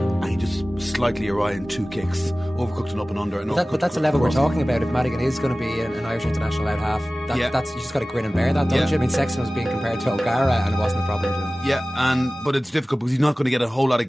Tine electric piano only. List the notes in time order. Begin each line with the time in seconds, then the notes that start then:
Already playing: F3 G#3 C4 D#4 G4
4.13 F3 A#3 C#4 D#4 G#4
8.34 F3 G#3 C4 D#4 G4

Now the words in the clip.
And he just was slightly awry in two kicks, overcooked and up and under. And But, that, but that's the level we're talking about. If Madigan is going to be an, an Irish international out half, that, Yeah. that's you just got to grin and bear that, don't Yeah. you? I mean, Sexton was being compared to O'Gara, and it wasn't a problem to him. Yeah, and but it's difficult because he's not going to get a whole lot of